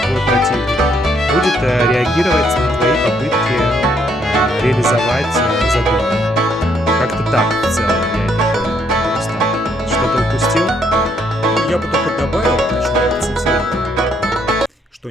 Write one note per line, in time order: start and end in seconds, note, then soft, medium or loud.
0.02 0.40 G1 medium
0.02 0.50 G2 medium
0.02 0.39 B3 medium
0.02 0.14 D5 medium
0.15 0.51 D4 medium
0.15 0.28 B4 medium
0.27 0.51 D3 medium
0.27 0.52 G3 medium
0.27 0.37 B3 loud
0.27 0.53 B3 loud
0.27 0.43 G4 medium
0.27 0.37 G4 loud
0.27 0.53 G4 medium
0.27 0.53 G4 loud
0.27 0.37 D5 medium
0.27 0.37 G5 loud
0.41 0.54 A4 medium
0.41 0.77 A4 medium
0.53 0.75 B1 medium
0.53 0.76 D3 loud
0.53 0.90 G4 medium
0.53 0.66 B4 medium
0.67 1.02 D4 medium
0.67 0.74 D5 medium
0.78 1.00 C#2 medium
0.78 1.02 D3 medium
0.78 1.03 G3 medium
0.78 0.88 B3 loud
0.78 1.03 B3 medium
0.78 0.88 G4 medium
0.78 1.03 G4 medium
0.78 1.04 A4 medium
0.78 0.88 D5 loud
0.78 0.88 G5 medium
0.93 1.05 G4 medium
1.04 1.42 D2 medium
1.04 1.28 D3 medium
1.04 1.40 A3 medium
1.04 1.16 D5 medium
1.17 1.30 E5 loud
1.28 1.42 D3 medium
1.28 1.39 A3 loud
1.28 1.42 A3 medium
1.28 1.42 D4 medium
1.28 1.39 F#4 medium
1.28 1.40 F#4 medium
1.28 1.65 A4 medium
1.28 1.39 D5 loud
1.28 1.41 F#5 loud
1.28 1.39 F#5 medium
1.41 1.54 D4 soft
1.41 1.67 D4 medium
1.41 1.53 F#4 medium
1.41 1.56 G#5 loud
1.54 1.93 A1 medium
1.54 1.79 G#2 medium
1.54 1.91 A3 medium
1.54 1.68 F#5 medium
1.68 2.03 D4 medium
1.68 1.82 A4 soft
1.79 2.04 F#2 medium
1.79 1.89 A3 loud
1.79 1.89 F#4 medium
1.79 2.05 F#4 medium
1.79 1.89 D5 loud
1.79 1.96 D5 medium
1.79 1.89 F#5 medium
1.94 2.06 A3 medium
1.94 2.06 F#5 loud
2.05 2.53 E2 medium
2.05 2.25 E2 medium
2.05 2.18 E4 medium
2.05 2.45 G#5 loud
2.19 2.30 E4 medium
2.30 2.52 D2 medium
2.30 2.54 E3 medium
2.30 2.55 G#3 medium
2.30 2.40 B3 medium
2.30 2.55 B3 medium
2.30 2.40 E4 loud
2.30 2.44 E4 medium
2.30 2.56 E4 medium
2.30 2.40 B4 medium
2.30 2.40 G#5 medium
2.43 2.55 E4 medium
2.43 2.58 F#5 medium
2.56 2.78 C#2 medium
2.56 3.04 B2 loud
2.56 2.68 E4 medium
2.56 2.68 E5 medium
2.68 2.80 E4 medium
2.68 2.81 G#4 soft
2.79 3.03 B1 medium
2.79 3.05 E3 medium
2.79 3.06 G#3 loud
2.79 2.90 B3 medium
2.79 3.06 B3 medium
2.79 2.91 E4 medium
2.79 3.07 E4 medium
2.79 3.06 E4 loud
2.79 2.96 B4 medium
2.79 2.91 B4 medium
2.79 2.91 G#5 loud
2.94 3.07 B3 medium
2.94 3.07 E5 loud
3.06 3.26 A1 medium
3.06 3.55 A2 medium
3.06 3.43 A3 medium
3.06 3.34 C#5 medium
3.20 3.55 C#4 medium
3.31 3.54 A1 medium
3.31 3.56 E3 medium
3.31 3.41 A3 medium
3.31 3.56 A3 medium
3.31 3.57 C#4 medium
3.31 3.41 E4 loud
3.31 3.57 E4 medium
3.31 3.47 B4 medium
3.31 3.42 C#5 medium
3.31 3.42 A5 loud
3.45 3.59 G#4 medium
3.45 3.81 A4 medium
3.57 3.79 B1 medium
3.57 3.82 B2 medium
3.57 3.94 E4 medium
3.57 3.70 A4 loud
3.71 4.06 C#4 medium
3.71 3.84 G#4 medium
3.83 4.04 C#2 medium
3.83 4.07 C#3 medium
3.83 3.92 A3 medium
3.83 3.93 E4 medium
3.83 3.98 F#4 medium
3.83 4.08 A4 medium
3.83 3.93 C#5 loud
3.83 3.93 A5 loud
3.96 4.08 E4 medium
3.96 4.09 F4 medium
4.08 4.46 D2 medium
4.08 4.32 D3 medium
4.08 4.44 A3 medium
4.08 4.21 F#4 medium
4.22 4.57 F#4 medium
4.22 4.35 G#4 medium
4.33 4.46 D3 medium
4.33 4.46 A3 medium
4.33 4.43 A3 medium
4.33 4.47 D4 medium
4.33 4.43 F#4 loud
4.33 4.46 F#4 medium
4.33 4.46 A4 medium
4.33 4.70 A4 medium
4.33 4.44 D5 loud
4.33 4.44 F#5 loud
4.47 4.71 D4 medium
4.47 4.59 D4 soft
4.47 4.58 F#4 medium
4.47 4.61 A#4 medium
4.59 4.97 A1 medium
4.59 5.07 A2 medium
4.59 4.95 A3 medium
4.59 4.84 A4 medium
4.73 5.07 D4 medium
4.83 5.08 D3 medium
4.83 4.94 A3 loud
4.83 5.08 A3 medium
4.83 5.09 D4 medium
4.83 4.94 F#4 medium
4.83 5.10 F#4 medium
4.83 5.09 F#4 loud
4.83 4.94 D5 loud
4.83 4.94 F#5 loud
4.98 5.10 A3 medium
4.98 5.10 A5 loud
5.08 5.58 E2 medium
5.08 5.48 E2 medium
5.08 5.46 B3 medium
5.08 5.26 G#5 loud
5.24 5.36 E4 medium
5.24 5.37 A5 loud
5.34 5.47 E3 medium
5.34 5.48 G#3 medium
5.34 5.44 B3 loud
5.34 5.48 B3 loud
5.34 5.44 E4 medium
5.34 5.49 E4 medium
5.34 5.47 E4 loud
5.34 5.45 B4 medium
5.34 5.47 F#5 medium
5.34 5.45 G#5 loud
5.48 5.61 B3 medium
5.48 5.60 E4 medium
5.48 5.61 E4 medium
5.48 5.62 D#5 loud
5.60 5.98 B1 medium
5.60 5.84 F#2 loud
5.60 5.86 E4 medium
5.60 5.75 E5 loud
5.74 6.09 B3 medium
5.74 5.87 G#4 medium
5.85 6.10 G#2 medium
5.85 5.95 B3 medium
5.85 5.95 E4 loud
5.85 6.00 E4 medium
5.85 5.95 B4 medium
5.85 6.00 B4 medium
5.85 5.96 G#5 loud
5.99 6.87 E4 medium
5.99 6.24 C#5 loud
6.10 6.49 A1 medium
6.10 6.59 A2 medium
6.10 6.48 A3 medium
6.36 6.60 E3 medium
6.36 6.46 A3 loud
6.36 6.60 A3 medium
6.36 6.61 C#4 medium
6.36 6.46 E4 loud
6.36 6.61 E4 medium
6.36 6.73 A4 medium
6.36 6.46 C#5 loud
6.36 6.46 A5 loud
6.50 6.74 C#4 medium
6.61 7.10 E2 loud
6.61 6.99 E2 medium
6.61 6.98 A3 medium
6.75 7.10 C#4 medium
6.86 6.99 E3 medium
6.86 6.96 A3 medium
6.86 7.00 A3 medium
6.86 7.00 C#4 medium
6.86 7.12 E4 medium
6.86 6.97 E4 medium
6.86 6.98 E4 loud
6.86 6.97 C#5 medium
6.86 6.97 A5 medium
6.99 7.11 A3 medium
6.99 7.12 C#4 soft
6.99 7.11 E4 medium
7.11 7.50 A1 medium
7.11 7.60 A2 medium
7.11 8.14 A3 medium
7.26 8.64 E4 medium
7.36 7.50 E3 medium
7.36 7.47 A3 medium
7.36 7.50 A3 medium
7.36 7.51 C#4 medium
7.36 7.47 E4 loud
7.36 7.50 E4 medium
7.36 7.50 A4 medium
7.36 7.47 C#5 loud
7.36 7.47 A5 medium
7.51 7.64 C#4 soft
7.51 7.62 E4 medium
7.51 7.62 A4 medium
7.63 8.01 E1 medium
7.63 8.12 E2 medium
7.63 7.77 C#5 loud
7.77 7.89 A4 medium
7.87 8.13 E3 medium
7.87 7.97 A3 medium
7.87 8.13 A3 medium
7.87 8.13 C#4 loud
7.87 7.98 E4 medium
7.87 8.14 E4 medium
7.87 7.98 C#5 medium
7.87 8.03 E5 loud
7.87 7.98 A5 loud
8.03 8.28 A4 medium
8.14 8.52 A1 medium
8.14 8.62 A2 medium
8.14 8.57 A3 medium
8.28 8.39 B4 medium
8.38 8.52 E3 medium
8.38 8.48 A3 medium
8.38 8.52 A3 medium
8.38 8.53 C#4 medium
8.38 8.48 E4 medium
8.38 8.51 E4 loud
8.38 8.48 C#5 loud
8.38 8.53 C#5 medium
8.38 8.49 A5 loud
8.52 8.65 C#4 soft
8.52 8.64 E4 medium
8.52 8.88 B4 loud
8.64 9.02 E1 medium
8.64 9.13 E2 medium
8.64 9.04 E4 medium
8.79 10.19 E3 medium
8.89 9.14 E3 medium
8.89 8.99 A3 medium
8.89 9.14 A3 medium
8.89 9.15 C#4 medium
8.89 8.99 E4 medium
8.89 9.15 E4 loud
8.89 9.27 A4 medium
8.89 8.99 C#5 medium
8.89 9.00 A5 loud
9.04 9.40 E4 medium
9.15 9.53 A1 medium
9.15 9.64 A2 medium
9.15 9.65 C#4 medium
9.29 9.53 A3 medium
9.40 9.53 E3 medium
9.40 9.50 A3 loud
9.40 9.54 A3 medium
9.40 9.54 C#4 medium
9.40 10.04 E4 medium
9.40 9.50 E4 medium
9.40 9.52 E4 medium
9.40 9.50 C#5 loud
9.40 9.50 A5 loud
9.53 9.79 A3 medium
9.53 9.66 C#4 soft
9.53 9.65 E4 medium
9.65 10.04 E1 medium
9.65 10.14 E2 medium
9.65 9.91 C#4 medium
9.79 10.44 A3 medium
9.90 10.15 E3 medium
9.90 10.15 A3 medium
9.90 10.01 A3 loud
9.90 10.27 C#4 medium
9.90 10.16 C#4 loud
9.90 10.01 E4 loud
9.90 10.16 E4 loud
9.90 10.01 C#5 loud
9.90 10.01 A5 medium
10.04 10.68 E4 medium
10.16 10.55 A1 medium
10.16 10.65 A2 medium
10.16 10.41 A4 medium
10.30 10.65 C#4 medium
10.41 10.66 E3 medium
10.41 10.51 A3 medium
10.41 10.66 A3 medium
10.41 10.67 C#4 medium
10.41 10.51 E4 medium
10.41 10.67 E4 loud
10.41 10.56 B4 medium
10.41 10.52 C#5 medium
10.41 10.52 A5 loud
10.56 10.67 C#5 loud
10.67 11.05 E1 medium
10.67 11.15 E2 medium
10.67 10.82 F#5 loud
10.82 10.93 E5 loud
10.91 11.05 E3 medium
10.91 11.02 A3 medium
10.91 11.05 A3 medium
10.91 11.06 C#4 medium
10.91 11.02 E4 medium
10.91 11.43 E4 medium
10.91 11.04 E4 loud
10.91 11.02 C#5 loud
10.91 11.02 A5 medium
11.05 11.18 C#4 soft
11.05 11.17 E4 medium
11.05 11.41 A4 medium
11.17 11.56 A1 medium
11.17 11.67 A2 medium
11.17 11.54 A3 medium
11.31 11.66 C#4 medium
11.43 11.56 E3 medium
11.43 11.53 A3 medium
11.43 11.56 A3 medium
11.43 11.57 C#4 medium
11.43 12.32 E4 medium
11.43 11.53 E4 medium
11.43 11.54 E4 medium
11.43 11.53 C#5 loud
11.43 11.53 A5 medium
11.55 11.69 C#4 medium
11.55 11.68 E4 medium
11.55 11.68 C#5 loud
11.68 12.07 E1 medium
11.68 12.17 E2 medium
11.68 12.05 A3 medium
11.82 12.07 A4 medium
11.93 12.06 E3 medium
11.93 12.07 A3 medium
11.93 12.03 A3 loud
11.93 12.07 C#4 loud
11.93 12.04 E4 loud
11.93 12.05 E4 loud
11.93 12.18 C#5 loud
11.93 12.04 C#5 medium
11.93 12.04 A5 loud
12.07 12.20 C#4 medium
12.07 12.19 E4 medium
12.07 12.20 A4 medium
12.19 12.57 E1 medium
12.19 12.67 E2 medium
12.19 12.55 B3 medium
12.33 12.69 E4 medium
12.43 12.68 E3 medium
12.43 12.69 G#3 medium
12.43 12.54 B3 medium
12.43 12.69 B3 medium
12.43 12.54 E4 medium
12.43 12.69 E4 medium
12.43 12.55 B4 loud
12.43 12.58 B4 loud
12.43 12.55 G#5 loud
12.59 12.85 C#5 loud
12.69 13.08 B1 loud
12.69 13.18 B2 medium
12.69 13.36 E4 medium
12.85 13.08 B4 loud
12.94 13.19 E3 medium
12.94 13.20 G#3 medium
12.94 13.05 B3 medium
12.94 13.32 B3 medium
12.94 13.20 B3 medium
12.94 13.05 E4 loud
12.94 13.20 E4 medium
12.94 13.05 B4 loud
12.94 13.05 G#5 loud
13.11 13.21 G#4 medium
13.20 13.59 E1 medium
13.20 13.69 E2 medium
13.20 13.36 G#4 loud
13.36 13.46 B4 medium
13.46 13.59 E3 medium
13.46 13.59 G#3 medium
13.46 13.55 B3 medium
13.46 13.60 B3 medium
13.46 13.56 E4 loud
13.46 13.60 E4 medium
13.46 13.58 E4 loud
13.46 13.56 B4 loud
13.46 13.56 G#5 loud
13.60 13.72 B3 soft
13.60 13.72 E4 medium
13.60 13.71 E4 medium
13.72 14.10 B1 medium
13.72 13.96 F#2 loud
13.72 14.31 E4 medium
13.85 14.35 E3 medium
13.96 14.22 G#2 medium
13.96 14.06 B3 medium
13.96 14.06 E4 loud
13.96 14.06 F#4 loud
13.96 14.07 B4 loud
13.96 14.07 G#5 medium
14.06 14.10 G4 medium
14.11 14.22 G#4 medium
14.22 14.61 A1 medium
14.22 14.66 A2 medium
14.22 14.33 A4 loud
14.32 14.36 A#4 medium
14.36 14.47 B4 medium
14.47 14.61 E3 medium
14.47 14.57 A3 medium
14.47 14.61 A3 medium
14.47 14.61 C#4 medium
14.47 14.57 E4 loud
14.47 14.60 E4 medium
14.47 14.61 A4 loud
14.47 14.58 C#5 loud
14.47 14.58 A5 loud
14.61 14.66 E4 medium
14.61 14.66 C#5 loud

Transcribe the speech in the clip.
твой противник, будет э, реагировать на твои попытки э, реализовать э, задуманное. Как-то так в целом я это понял. Рустам, что-то упустил? Ну, я бы только добавил, точнее акцентировал, что